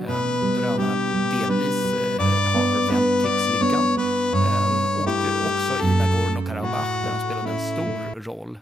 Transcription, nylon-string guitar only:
0.09 B2
0.42 G3
0.78 G3 D4
1.14 G3
1.49 G3 D4
1.84 G3
2.20 G2
2.54 B3
2.90 B3 D4
3.25 B3
3.61 B3 D4
3.97 B3
4.33 G2
4.70 A3
5.06 A3 E4
5.43 A3
5.82 F#2
6.21 A3
6.62 A2
7.03 A3
7.45 A3 C#4
7.86 A3

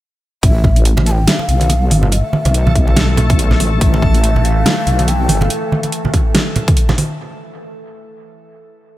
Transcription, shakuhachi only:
0.44 E5
1.07 A5
1.11 G5
1.28 F5
2.12 E5
3.81 E5
4.44 F5
5.08 G5
5.41 F5

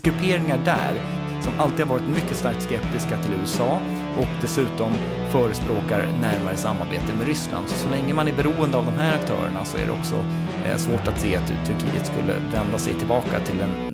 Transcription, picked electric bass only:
0.05 E1
0.74 D2
1.44 E1
2.13 B1
2.83 E1
3.52 D2
4.22 E1
4.91 B1
5.61 E1
6.30 D2
7.01 E1
7.69 B1
8.39 E1
9.08 D2
9.77 E1
10.47 F#1
10.69 E1
10.92 G1
11.17 E1
11.86 D2
12.55 E1
13.24 B1

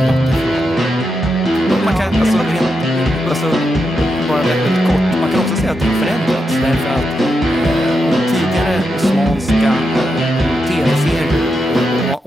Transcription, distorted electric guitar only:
Already playing: C3 C4
0.32 E2 E3
0.77 B2 B3
0.99 F#2 F#3
1.45 E2 E3
1.67 G2 G3
1.91 E2
2.12 A2 A3
2.36 E2 E3
2.82 C3 C4
3.05 E2 E3
3.51 D3 D4
3.75 E2 E3
3.97 E2 E3
4.43 B2 B3
4.66 F#2 F#3
5.11 E2 E3
5.35 G2 G3
5.58 E2
5.81 A2 A3
6.04 E2 E3
6.49 C3 C4
6.73 E2 E3
7.18 D3 D4
7.42 E2 E3
7.64 E2 E3
8.11 B2 B3
8.33 F#2 F#3
8.79 E2 E3
9.03 G2 G3
9.26 E2
9.49 A2 A3
9.71 E2 E3
10.17 C3 C4
10.39 E2 E3
10.85 D3 D4
11.07 E2 E3
11.31 E2 E3
11.75 B2 B3
11.98 F#2 F#3

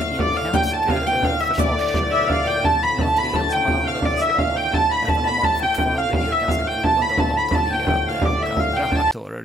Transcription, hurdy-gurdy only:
Already playing: F5
0.20 D5
0.37 F5
0.55 G5
0.73 A5
0.90 F5
1.06 G5
1.24 F5
1.40 E5
1.59 D5
2.12 E5
2.28 F5
2.47 G5
2.65 A5
2.83 B5
3.01 A5
3.18 B5
3.36 A5
3.53 G5
3.87 F5
4.05 D5
4.21 E5
4.39 F5
4.57 G5
4.74 A5
4.92 B5
5.09 A5
5.28 B5
5.45 A5
5.63 G5
5.98 F5
6.15 F5
6.32 E5
6.49 F5
6.67 G5
6.84 A5
7.02 B5
7.19 A5
7.37 B5
7.55 A5
7.73 G5
8.08 F5
8.25 D5
8.42 E5
8.60 F5
8.77 G5
8.95 A5

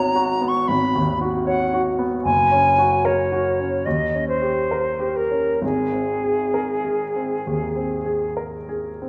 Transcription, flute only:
Already playing: A#5
0.48 C#6
0.68 B5
1.46 F#5
2.24 G#5
3.05 C#5
3.85 D#5
4.28 C5
5.16 A#4
5.64 G#4

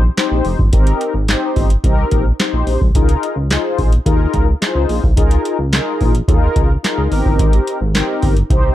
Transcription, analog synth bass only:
Already playing: A#1
0.31 A#1
0.45 F1
0.59 G1
0.73 G#1
1.14 G#1
1.57 G1
1.84 C2
2.12 A#1
2.53 A#1
2.67 A#1
2.81 C2
2.95 C#2
3.36 C#2
3.79 A#1
4.06 D#2
4.34 C#2
4.75 C#2
4.89 A#1
5.04 C2
5.17 C#2
5.59 C#2
6.01 A#1
6.28 D#2
6.56 C#2
6.98 C#2
7.12 G#1
7.26 G1
7.39 G#1
7.81 G#1
8.23 G1
8.50 C2

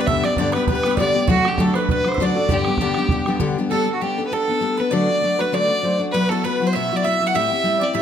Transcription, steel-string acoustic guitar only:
0.08 G2 D3 G3 B3 D4 G4
0.24 G3 B3 D4 G4
0.38 G2 D3 G3 B3 D4 G4
0.55 G3 B3 D4 G4
0.69 G3 B3 D4 G4
0.85 G3 B3 D4 G4
0.99 G2 D3 G3 B3 D4 G4
1.15 G3 B3 D4 G4
1.29 D3 F#3 A3 D4 F#4
1.45 A3 D4 F#4
1.58 D3 F#3 A3 D4 F#4
1.75 A3 D4 F#4
1.89 F#3 A3 D4 F#4
2.06 A3 D4 F#4
2.20 D3 F#3 A3 D4 F#4
2.36 A3 D4 F#4
2.50 G2 D3 G3 B3 D4 G4
2.67 G3 B3 D4 G4
2.81 G2 D3 G3 B3 D4 G4
2.97 G3 B3 D4 G4
3.11 G3 B3 D4 G4
3.27 G3 B3 D4 G4
3.40 G2 D3 G3 B3 D4 G4
3.58 G3 B3 D4 G4
3.71 G3 B3 D4 A4
3.86 B3 D4 A4
4.02 G3 B3 D4 A4
4.18 B3 D4 A4
4.32 G3 B3 D4 A4
4.48 B3 D4 A4
4.61 G3 B3 D4 A4
4.78 B3 D4 A4
4.91 D3 F#3 A3 D4 F#4
5.09 A3 D4 F#4
5.22 F#3 A3 D4 F#4
5.39 A3 D4 F#4
5.52 D3 F#3 A3 D4 F#4
5.68 A3 D4 F#4
5.83 F#3 A3 D4 F#4
5.98 A3 D4 F#4
6.14 E2 B2 F#3 B3 E4 F#4
6.30 F#3 B3 E4 F#4
6.43 F#3 B3 E4 F#4
6.60 F#3 B3 E4 F#4
6.75 E2 B2 F#3 B3 E4 F#4
6.91 F#3 B3 E4 F#4
7.05 F#3 B3 E4 F#4
7.20 F#3 B3 E4 F#4
7.34 A2 G3 C4 E4 G4
7.50 C4 E4 G4
7.64 G3 C4 E4 G4
7.79 C4 E4 G4
7.93 A2 G3 C4 E4 G4

